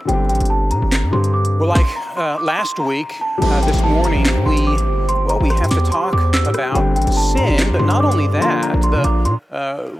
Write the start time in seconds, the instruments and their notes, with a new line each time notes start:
0.05 808-style bass G1, felt piano D3 G3 C4, celesta G5, closed hi-hat
0.11 felt piano D4 G4
0.29 808-style bass A1, celesta G5, closed hi-hat
0.35 closed hi-hat
0.40 808-style bass G1, closed hi-hat
0.45 closed hi-hat
0.50 celesta A5
0.71 808-style bass A#2, celesta A#5, closed hi-hat
0.82 808-style bass G1
0.92 snare, clap, closed hi-hat
1.03 808-style bass G2
1.11 808-style bass G2, felt piano D3 G3 C4 D4, celesta C6
1.15 felt piano G4
1.24 closed hi-hat
1.34 celesta D6
1.45 closed hi-hat
1.75 celesta C6, kick, snare
1.96 celesta A#5
2.17 celesta C6
2.38 celesta D6
2.59 celesta C6
2.80 celesta A#5
3.21 celesta A5
3.38 808-style bass A1, felt piano G3 A3 C4, analog synth pad G4 G5, celesta A5, crash
3.42 felt piano E4 G4, analog synth pad C5, closed hi-hat, downlifter
3.63 celesta G5, closed hi-hat
3.68 closed hi-hat
3.74 808-style bass A1, closed hi-hat
3.79 closed hi-hat
3.84 celesta A5
4.04 808-style bass G1, celesta A#5, closed hi-hat
4.15 808-style bass A1
4.25 snare, clap, closed hi-hat
4.36 808-style bass A2
4.46 808-style bass A1, celesta C6
4.57 closed hi-hat
4.67 celesta D6
4.78 closed hi-hat
4.88 808-style bass G1
5.09 celesta C6, closed hi-hat
5.29 celesta A#5, closed hi-hat
5.40 808-style bass A1
5.50 celesta C6, cross-stick, closed hi-hat
5.57 closed hi-hat
5.61 808-style bass A2, closed hi-hat
5.71 808-style bass E2, celesta D6, snare, closed hi-hat
5.92 celesta C6, closed hi-hat
6.13 808-style bass E2, celesta D6
6.34 celesta E6, snare, clap
6.45 808-style bass A2, closed hi-hat
6.54 cross-stick, closed hi-hat
6.72 808-style bass G1, felt piano D3 G3 C4, analog synth pad D5 C6, celesta G5, closed hi-hat
6.78 felt piano D4 G4
6.96 808-style bass A1, celesta G5, closed hi-hat
7.02 closed hi-hat
7.07 808-style bass G1, closed hi-hat
7.12 closed hi-hat
7.17 celesta A5
7.37 808-style bass A#2, celesta A#5, closed hi-hat
7.49 808-style bass G1
7.59 snare, clap, closed hi-hat
7.70 808-style bass G2
7.78 808-style bass G2, felt piano D3 G3 C4 D4, celesta C6
7.82 felt piano G4
7.91 closed hi-hat
8.00 celesta D6
8.11 closed hi-hat
8.37 felt piano D3 F3
8.41 felt piano A#3 D4 F4, analog synth pad F4 A#5, celesta C6, closed hi-hat
8.63 celesta A#5, closed hi-hat
8.74 808-style bass A#1
8.83 celesta C6, closed hi-hat
8.95 808-style bass D3
9.04 808-style bass A#1, celesta D6, closed hi-hat
9.25 808-style bass A#2, celesta C6, closed hi-hat